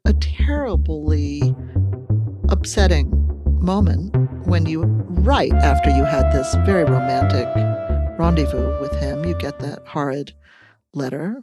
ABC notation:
X:1
M:4/4
L:1/16
Q:1/4=88
K:Dm
V:1 name="Soft synth lead"
z16 | z16 | f3 e4 d f2 e4 z2 | d12 z4 |]
V:2 name="Analog synth bass" clef=bass
D,,2 D,, z D,, z F,, z C,2 G,, z A,, z D,, z | D,,2 D,, z D,, z F,, z C,2 G,, z A,, z D,, z | D,,2 D,, z D,, z F,, z C,2 G,, z A,, z D,, z | D,,2 D,, z D,, z F,, z C,2 C,2 D,, z A,, z |]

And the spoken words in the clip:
a terribly upsetting moment when you, right after you had this very romantic rendezvous with him, you get that horrid letter